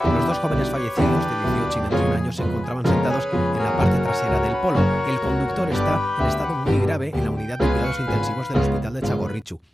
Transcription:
Already playing: bandoneon G4 B4 E5
0.04 grand piano E2 D3 E3 G3 B3 E4, double bass E2, string section G3 D4 E4
0.30 bandoneon G4 B4 D5
0.50 grand piano B1 B2 D3 G3 B3 E4, double bass B1, string section G3 D4 E4
0.75 bandoneon C#5
0.97 grand piano E2 D3 E3 G3 B3 E4, double bass E2, string section G3 D4 E4, bandoneon D4 G4 B4
1.44 grand piano B1 B2 D3 G3 B3 E4, double bass B1, string section G3 D4 E4
1.68 double bass D#2, bandoneon D5
1.73 grand piano D2
1.80 grand piano D#2
1.85 grand piano E2
1.91 double bass F2, grand piano F2 C#3 F3 G#3 B3 F4, string section B3 C#4 F4, bandoneon G#4 C#5
2.17 bandoneon G#4
2.38 grand piano F2 C#3 F3 G#3 B3 F4, double bass F2, string section B3 C#4 F4, bandoneon B4
2.63 bandoneon G#4
2.84 grand piano F2 C#3 F3 G#3 B3 F4, double bass F2, string section B3 C#4 F4, bandoneon C#4 A#4
3.10 bandoneon G#4 B4
3.32 grand piano F2 C#3 F3 G#3 B3 F4, double bass F2, string section B3 C#4 F4
3.59 bandoneon C#4 F#4 A#4
3.63 grand piano D#2
3.68 grand piano E2
3.74 grand piano F2
3.80 double bass F#1, grand piano F#2 C#3 F#3 A#3 F#4, string section A#3 C#4 F#4
4.05 bandoneon C#4 F#4 A#4
4.27 grand piano C#2 C#3 F#3 A#3 F#4, double bass C#2, string section A#3 C#4 F#4
4.53 bandoneon B4
4.74 double bass F#1, grand piano F#2 C#3 F#3 A#3 F#4, string section A#3 C#4 F#4, bandoneon F#4 A#4 C#5
5.22 grand piano C#2 C#3 F#3 A#3 F#4, double bass C#2, string section A#3 C#4 F#4
5.48 double bass F1, bandoneon C#5
5.53 grand piano E2
5.58 grand piano F2
5.65 grand piano F#2
5.70 grand piano G1 G2 D3 G3 B3 G4, double bass G1, string section B3 D4 G4, bandoneon G4 B4 D5
5.97 bandoneon G5
6.18 grand piano D2 D3 G3 B3 G4, double bass D2, string section B3 D4 G4, bandoneon E5
6.43 bandoneon F#5
6.66 double bass G1, grand piano G1 G2 D3 G3 B3 G4, string section B3 D4 G4
7.13 grand piano D2 D3 G3 B3 G4, double bass D2, string section B3 D4 G4
7.37 bandoneon G5
7.60 grand piano C#2 C#3 G#3 B3 F4, double bass C#2, string section B3 C#4 F4, bandoneon B4 F5 G#5
7.84 bandoneon C#6
8.07 double bass G#1, grand piano G#1 G#2 C#3 G#3 B3 F4, string section B3 C#4 F4, bandoneon G#5
8.31 bandoneon B5
8.55 double bass C#2, grand piano C#2 C#3 G#3 B3 F4, string section B3 C#4 F4
9.01 double bass G#1, grand piano G#1 G#2 C#3 G#3 B3 F4, string section B3 C#4 F4
9.26 bandoneon B4

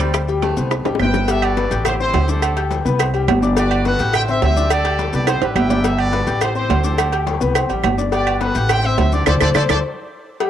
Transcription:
Already playing: upright bass D2
0.00 baritone saxophone G3, grand piano C4 C5 D5, high conga, high timbale, maracas
0.14 high bongo, high conga, high timbale, claves, maracas
0.28 grand piano G3 G4 G5, high bongo, high conga, maracas
0.42 baritone saxophone A3, high bongo, high conga, high timbale, low timbale, maracas
0.57 upright bass C2, grand piano B3 B4 C5, high bongo, maracas
0.71 high bongo, high conga, high timbale, claves, maracas
0.85 upright bass A1, grand piano G3 G4 G5, high bongo, high timbale, maracas
0.95 high bongo
0.99 upright bass G1, grand piano B3 B4 C5, trumpet section B4 E5 G5, high conga, low timbale, claves, maracas
1.05 low bongo
1.14 low bongo, high conga, low timbale, maracas
1.28 grand piano G3 G4 G5, trumpet section A4 B4 E5, cowbell, high conga, low agogo, maracas
1.42 trumpet section F#4 B4 D5, high conga, low agogo, claves, maracas
1.57 grand piano B3 B4 B5, cowbell, high conga, low timbale, maracas
1.71 upright bass A1, grand piano G4 G5 G6, cowbell, high conga, maracas
1.85 trumpet section E4 G4 C5, cowbell, high conga, low conga, low agogo, claves, maracas
2.00 grand piano C4 C5 C6, trumpet section E4 G4 C5, high conga, maracas
2.13 upright bass D2, cowbell, high conga, low timbale, low agogo, maracas
2.28 grand piano D4 D5 D6, trumpet section G4 A4 C5, high conga, maracas
2.42 cowbell, high conga, low agogo, claves, maracas
2.56 grand piano G4 G5 G6, cowbell, high conga, low agogo, maracas
2.70 cowbell, high conga, low timbale, maracas
2.85 upright bass C2, grand piano B3 B4 B5, maracas
2.99 grand piano C4 C5 C6, cowbell, low agogo, claves, maracas
3.13 grand piano G3 G4 G5, high conga, low agogo, maracas
3.28 upright bass G1, cowbell, high conga, low timbale, low agogo, claves, maracas
3.42 grand piano D4 D5 D6, high conga, maracas
3.57 grand piano G3 G4 G5, trumpet section F#4 B4 D5, cowbell, low agogo, maracas
3.71 low agogo, claves, maracas
3.85 grand piano B3 B4 B5, trumpet section A4 B4 F#5, cowbell, high conga, low timbale, maracas
3.99 upright bass A1, grand piano G4 G5 G6, cowbell, high conga, maracas
4.13 trumpet section C5 E5 G5, cowbell, high conga, low conga, low agogo, claves, maracas
4.28 grand piano C4 C5 C6, trumpet section E5, high conga, low conga, maracas
4.42 upright bass D2, trumpet section G4 C5 E5, cowbell, high conga, low timbale, low agogo, maracas
4.56 grand piano D4 D5 D6, high conga, maracas
4.70 trumpet section G4 A4 D5, cowbell, high conga, low agogo, claves, maracas
4.85 grand piano G4 G5 G6, cowbell, high conga, low agogo, maracas
4.99 cowbell, high conga, low timbale, maracas
5.13 upright bass C2, grand piano B3 B4 B5, trumpet section D5, maracas
5.27 grand piano C4 C5 C6, trumpet section E4 G4 C5, cowbell, high conga, high timbale, low agogo, claves, maracas
5.41 upright bass A1, grand piano G3 G4 G5, trumpet section B4, high conga, high timbale, low agogo, maracas
5.55 upright bass G1, trumpet section B4 E5 G5, cowbell, high conga, low timbale, low agogo, claves, maracas
5.69 grand piano D4 D5 D6, high conga, low timbale, maracas
5.84 grand piano G3 G4 G5, trumpet section A4 B4 E5, cowbell, high conga, low agogo, maracas
5.98 trumpet section F#4 B4 D5, high conga, low agogo, claves, maracas
6.12 grand piano B3 B4 B5, cowbell, high conga, low timbale, maracas
6.27 upright bass A1, grand piano G4 G5 G6, cowbell, high conga, maracas
6.41 trumpet section E4 G4 C5, cowbell, high conga, low conga, low agogo, claves, maracas
6.55 grand piano C4 C5 C6, trumpet section E4 G4 C5, high conga, maracas
6.70 upright bass D2, cowbell, high conga, low timbale, low agogo, maracas
6.84 grand piano D4 D5 D6, trumpet section G4 A4 C5, high conga, maracas
6.98 cowbell, high conga, low agogo, claves, maracas
7.12 grand piano G4 G5 G6, cowbell, high conga, low agogo, maracas
7.26 cowbell, high conga, low timbale, maracas
7.40 upright bass C2, grand piano B3 B4 B5, maracas
7.55 grand piano C4 C5 C6, cowbell, high conga, low agogo, claves, maracas
7.69 upright bass A1, grand piano G3 G4 G5, high conga, low agogo, maracas
7.84 upright bass G1, cowbell, high conga, low timbale, low agogo, claves, maracas
7.98 grand piano D4 D5 D6, high conga, maracas
8.12 grand piano G3 G4 G5, trumpet section F#4 B4 D5, cowbell, high conga, low agogo, maracas
8.27 high conga, low agogo, claves, maracas
8.41 grand piano B3 B4 B5, trumpet section A4 B4 F#5, cowbell, high conga, low timbale, maracas
8.55 upright bass A1, grand piano G4 G5 G6, cowbell, high conga, maracas
8.69 trumpet section C5 E5 G5, cowbell, high conga, low conga, low agogo, claves, maracas
8.84 grand piano C4 C5 C6, trumpet section E5, high conga, maracas
8.98 upright bass D2, trumpet section E5, cowbell, high conga, low timbale, low agogo, maracas
9.12 grand piano D4 D5 D6, trumpet section G4 A4 D5, high conga, maracas
9.26 upright bass D2, grand piano A4 C5 D5, trumpet section A4 C5 D5, cowbell, high conga, high timbale, claves, maracas
9.40 upright bass D2, grand piano A4 C5 D5, trumpet section A4 C5 D5, cowbell, high conga, high timbale, claves, maracas
9.54 upright bass D2, grand piano A4 C5 D5, trumpet section A4 C5 D5, cowbell, high conga, high timbale, claves, maracas
9.69 upright bass D2, grand piano A4 C5 D5, trumpet section A4 C5 D5, cowbell, high conga, high timbale, claves, maracas
10.40 grand piano G3 G4 G5, cowbell, high conga, low agogo

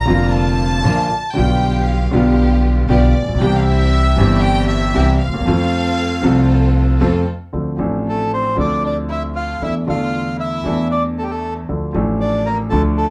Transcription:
Already playing: violin section A#5
0.06 grand piano F1 F2 D3 F3 A#3, upright bass F1, string section A#3 D4 F4
0.10 grand piano F4
0.31 violin section A5
0.84 grand piano A#1 A#2 D3 F3 A#3 F4, upright bass A#1, string section A#3 D4 F4
1.33 grand piano B1 B2 D3 G3 B3, string section B3 F4 G4, violin section G5
1.38 upright bass B1, grand piano F4
1.87 violin section F5
2.11 upright bass B1, grand piano B1 B2 D3 G3 B3 F4, string section B3 F4 G4
2.88 upright bass B1, grand piano B1 B2 D3 G3 B3 F4, string section B3 F4 G4, violin section D5
3.21 upright bass A1, grand piano A1
3.28 upright bass A#1, grand piano A#1
3.35 upright bass B1, grand piano B1
3.39 grand piano C2 C3 E3 G3 C4 G4, upright bass C2, string section C4 E4 G4, violin section G5
3.58 violin section F5
3.64 violin section E5
4.16 upright bass G1, grand piano G1 G2 E3 G3 C4, string section C4 E4 G4
4.20 grand piano G4
4.42 violin section G5
4.68 violin section E5
4.94 grand piano C2 C3 E3 G3 C4 G4, upright bass C2, string section C4 E4 G4
5.20 violin section F5
5.27 grand piano D2, upright bass D2
5.34 grand piano D#2, upright bass D#2
5.41 upright bass E2, grand piano E2
5.45 grand piano F2 F3 A3 C4 A4, upright bass F2, string section C4 F4 A4
6.22 upright bass C2, grand piano C2 C3 F3 A3 C4, string section C4 F4 A4
6.26 grand piano A4
7.00 grand piano F2 F3 A3 C4 A4, upright bass F2, string section C4 F4 A4
7.53 grand piano D2 D3 F3 C4 D4 A4, upright bass D2
7.77 upright bass A1, grand piano A1 A2 F3 C4 D4
7.81 grand piano A4
8.07 violin section A3, bandoneon A4
8.34 violin section C4, bandoneon C5
8.55 grand piano D2 D3 F3 C4 D4, upright bass D2, violin section D4
8.60 grand piano A4, bandoneon D5
8.84 violin section D4, bandoneon D5
9.09 violin section E4, bandoneon E5
9.35 violin section F4, bandoneon F5
9.62 upright bass E2, grand piano E2 E3 A3 D4 A4, violin section E4, bandoneon E5
9.87 grand piano E2 D3 A3 D4 A4, upright bass E2, violin section F4, bandoneon F5
10.40 violin section E4, bandoneon E5
10.63 grand piano E2 E3 A3 D4, upright bass E2
10.68 grand piano A4
10.91 violin section D4, bandoneon D5
11.18 violin section A3, bandoneon A4
11.23 violin section G3, bandoneon G4
11.30 violin section A3, bandoneon A4
11.69 grand piano D2 D3 F3 A3 D4 A4, upright bass D2
11.93 upright bass A1, grand piano A1 A2 F3 A3 D4
11.97 grand piano A4
12.20 violin section D4, bandoneon D5
12.46 violin section A#3, bandoneon A#4
12.70 upright bass D2, grand piano D2 D3 F3 A3 D4, violin section A3, bandoneon A4
12.74 grand piano A4
12.96 violin section A3, bandoneon A4

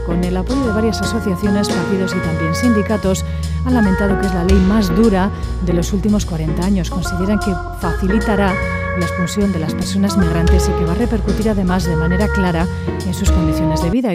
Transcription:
Already playing: tonewheel organ A#1
0.10 hollow-body jazz guitar G#3 C#4 F4
0.23 closed hi-hat
0.48 snare, open hi-hat
0.52 tonewheel organ C#4
0.62 tonewheel organ F2, kick, open hi-hat
0.67 tonewheel organ F4
0.92 tonewheel organ F4
1.02 hollow-body jazz guitar G#3 C#4 F4, closed hi-hat
1.43 tonewheel organ A#2 G#4, kick, open hi-hat
1.69 hollow-body jazz guitar G#3 C#4 F4, tonewheel organ A#4, snare, ride
2.09 tonewheel organ C#5, open hi-hat
2.23 tonewheel organ F2, kick, open hi-hat
2.63 closed hi-hat
2.89 open hi-hat
3.03 tonewheel organ D#2, kick, open hi-hat
3.43 closed hi-hat
3.69 tonewheel organ G#4, open hi-hat
3.83 tonewheel organ A#1 A#4, kick, open hi-hat
4.09 hollow-body jazz guitar D#3 A#3 C#4 F#4, tonewheel organ F#4
4.23 closed hi-hat
4.49 tonewheel organ E2 F#4, kick, ride
4.63 tonewheel organ F#1
4.90 hollow-body jazz guitar D#3 A#3 C#4 F#4
5.03 closed hi-hat
5.29 tonewheel organ E2
5.43 tonewheel organ A#1, kick, open hi-hat
5.69 hollow-body jazz guitar D#3 A#3 C#4 F#4
5.82 closed hi-hat
6.08 tonewheel organ G#1, open hi-hat
6.22 tonewheel organ A#1, kick, open hi-hat
6.48 hollow-body jazz guitar F3 G#3 C#4
6.62 closed hi-hat
6.87 open hi-hat
6.92 tonewheel organ C#4
7.02 tonewheel organ F1 F4, kick, open hi-hat
7.20 tonewheel organ E4
7.32 tonewheel organ F4
7.41 closed hi-hat
7.81 tonewheel organ A#1 G#4, kick, open hi-hat
8.09 hollow-body jazz guitar F3 G#3 C#4, tonewheel organ A#4
8.21 closed hi-hat
8.36 tonewheel organ C#2
8.48 tonewheel organ B1 C#5, open hi-hat
8.62 tonewheel organ F2, kick, open hi-hat
9.01 closed hi-hat
9.28 tonewheel organ F2
9.41 tonewheel organ F#2, kick, open hi-hat
9.68 hollow-body jazz guitar E3 A#3 C#4
9.81 closed hi-hat
10.07 tonewheel organ E4, open hi-hat
10.19 tonewheel organ C#2 G4 G#4, kick, open hi-hat
10.47 tonewheel organ G#4, kick, ride
10.87 open hi-hat
11.01 tonewheel organ A#1, kick, open hi-hat
11.27 hollow-body jazz guitar E3 A#3 C#4, snare
11.41 tonewheel organ G1, closed hi-hat
11.67 tonewheel organ F#4, open hi-hat
11.80 tonewheel organ C#2, kick, open hi-hat
11.85 tonewheel organ A#4
12.11 tonewheel organ A#4
12.20 closed hi-hat
12.46 tonewheel organ D#2, open hi-hat
12.60 tonewheel organ F2, kick, open hi-hat
12.87 hollow-body jazz guitar F3 A3 D#4 F#4
13.00 closed hi-hat
13.26 tonewheel organ E2 D#4, kick, ride
13.40 tonewheel organ C2
13.80 tonewheel organ F#4, closed hi-hat

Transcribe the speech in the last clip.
Con el apoyo de varias asociaciones, partidos y también sindicatos, han lamentado que es la ley más dura de los últimos 40 años. Consideran que facilitará la expulsión de las personas migrantes y que va a repercutir además de manera clara en sus condiciones de vida.